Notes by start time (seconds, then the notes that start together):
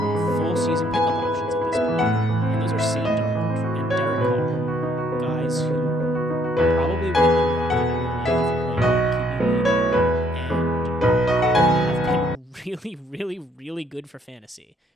Already playing: G#2 B5
0.02 G#3
0.15 E3
0.28 B3
0.41 E4
0.55 B3
0.69 B4
0.82 E4
0.94 B4 G#5
1.10 E4
1.22 B4
1.35 E4
1.48 B4
1.61 E4
1.73 B3 E5
1.88 E3
1.99 A2 F#5
2.15 A3
2.29 E3
2.42 C4
2.54 E4
2.67 C4
2.78 C5 E5
2.95 E4
3.05 A2 D#5
3.21 A3
3.35 E3
3.50 C4
3.64 F#4
3.78 E4
3.90 F#4 C#5
4.08 C4
4.18 B2 B4
4.38 D#3
4.53 B3
4.68 F#4
4.83 D#4
4.98 F#4
5.12 B3
5.27 D#3
5.42 B3
5.56 D#3
5.71 B3
5.86 D#3
6.00 B3
6.15 F#4
6.30 D#4
6.44 F#4
6.57 E2 E4 B4
7.15 E3 B3 G#4 B4 G#5
7.70 B2 A4 F#5
8.25 E3 B3 G#4 E5
8.77 B1
8.82 F#4 D#5
9.40 F#3 A3 B3
9.65 E4 C#5
9.93 E2 E4 B4
10.50 E3 G#3 B3
11.01 B1 D#4 B4
11.28 F#4 D#5
11.42 A4 F#5
11.55 D#3 F#3 B3 B4 G#5
12.07 F#2 B4 F#5